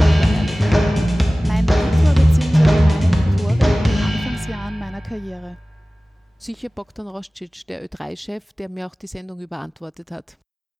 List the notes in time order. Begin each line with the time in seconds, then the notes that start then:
0.00 D#2, snare
0.23 G#1, kick, closed hi-hat
0.34 closed hi-hat
0.47 closed hi-hat
0.60 G#2, snare, closed hi-hat
0.72 G#1, kick, snare
0.96 A#1, closed hi-hat
1.08 closed hi-hat
1.20 kick, closed hi-hat
1.44 A#1, closed hi-hat
1.56 closed hi-hat
1.68 kick, snare
1.80 closed hi-hat
1.92 D#2, open hi-hat
2.05 closed hi-hat
2.16 D#2, kick, closed hi-hat
2.28 closed hi-hat
2.41 closed hi-hat
2.53 D#3, snare, closed hi-hat
2.65 kick, snare
2.77 D#2, closed hi-hat
2.89 closed hi-hat
3.01 F2, closed hi-hat
3.13 kick, closed hi-hat
3.26 G2
3.38 closed hi-hat
3.49 A#2, closed hi-hat
3.61 kick, snare
3.85 G#1, kick, crash